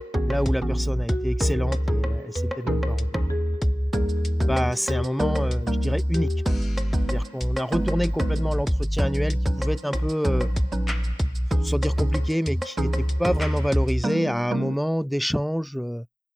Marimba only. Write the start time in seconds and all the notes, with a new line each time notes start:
0.14 G#4
1.09 F#4
1.41 A#4
1.88 G#4
2.35 B4
2.67 A#4
3.30 G#4
3.93 G#4
4.41 G4
4.88 G4
5.20 A#4
6.14 G4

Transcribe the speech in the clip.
Là où la personne a été excellente et elle, elle s'est peut-être même pas rendue compte. Bah, c'est un moment, euh, je dirais, unique. C'est-à-dire qu'on a retourné complètement l'entretien annuel qui pouvait être un peu, euh, sans dire compliqué, mais qui n'était pas vraiment valorisé à un moment d'échange, euh,